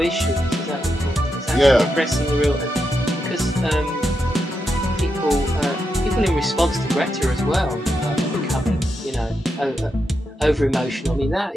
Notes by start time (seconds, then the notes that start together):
Already playing: G3 E4 B4 E5 F#5
0.05 E3 F#3, shaker
0.20 E1 G3 B3, open hi-hat, shaker
0.36 E1 E3 B3, shaker
0.52 G3, snare, closed hi-hat, shaker
0.68 E3 F#3, shaker
0.84 E1 E3 B3, open hi-hat, shaker
1.00 E1 E3 F#3, shaker
1.16 B2 D3 B3 D4 D5, kick, closed hi-hat, shaker
1.32 B2 F#3, shaker
1.48 B1 F#3 B3 F#5, open hi-hat, shaker
1.64 B1 F#3 D4, shaker
1.80 D3 B3 E5, snare, closed hi-hat, shaker
1.96 F#3 B3, shaker
2.12 B1 D3 F#3 D5, open hi-hat, shaker
2.28 B1 B2 F#3, shaker
2.44 B2 D3, kick, closed hi-hat, shaker
2.60 B2 F#3, shaker
2.76 B1 F#3 B3, snare, open hi-hat, shaker
2.92 B1 B2 D4, shaker
3.08 D3 B3, snare, closed hi-hat, shaker
3.23 B2 F#3, shaker
3.39 B1 D3 F#3, open hi-hat, shaker
3.55 B1 B2 F#3, shaker
3.71 E3 G3 E4 B4, kick, closed hi-hat, shaker
3.87 E3 F#3, shaker
4.03 E1 G3 B3, snare, open hi-hat, shaker
4.19 E1 B3, shaker
4.35 G3, snare, closed hi-hat, shaker
4.51 F#3 E4, shaker
4.67 E1 E3 B3 B4, open hi-hat, shaker
4.83 E1 E3 F#3, shaker
4.99 E3 G4, kick, closed hi-hat, shaker
5.15 E3 F#3, shaker
5.31 E1 G3 B3, open hi-hat, shaker
5.47 E1 E3 B3, shaker
5.63 G3 F#4, snare, closed hi-hat, shaker
5.79 E3 F#3, shaker
5.95 E1 E3 B3, open hi-hat, shaker
6.11 E1 E3 F#3, shaker
6.26 C3 E3 G3 C4 A4 C5, kick, closed hi-hat, shaker
6.43 C3 G3, shaker
6.59 C2 G3 C4, open hi-hat, shaker
6.75 C2 G3 E4, shaker
6.90 E3 C4 G4, snare, closed hi-hat, shaker
7.06 G3 C4, shaker
7.22 C2 E3 G3 F#4, open hi-hat, shaker
7.38 C2 C3 G3, shaker
7.54 D3 A3 D4 F#4 D5, kick, closed hi-hat, shaker
7.70 D3 F#3, shaker
7.86 D2 F#3 A3, snare, open hi-hat, shaker
8.02 D2 D4, shaker
8.18 D3 A3, snare, closed hi-hat, high tom, shaker
8.34 D3 F#3, high tom, shaker
8.50 C2 D3 A3, open hi-hat, shaker
8.66 D2 F#3 A3, mid tom, shaker
8.82 E3 A3, kick, closed hi-hat, crash
8.98 A3
9.14 A1 B3 E4, closed hi-hat
9.30 A1 E4
9.46 B3, snare, closed hi-hat
9.62 A3 A4
9.78 A1 E3 E4, closed hi-hat
9.93 A1 A3
10.10 E3 A3, kick, closed hi-hat
10.26 A3
10.41 A1 B3 E4, closed hi-hat
10.57 A1 A3 E4
10.73 B3, snare, closed hi-hat
10.90 A3
11.05 A1 E3 E4, closed hi-hat
11.21 A1 A3